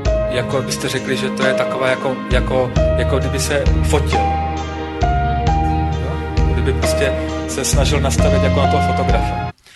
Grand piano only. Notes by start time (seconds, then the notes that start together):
0.06 D#5
1.43 D#5
2.77 D#5
4.15 G5
5.03 F5
5.48 G5
6.83 D#5
8.20 D#5
8.64 F5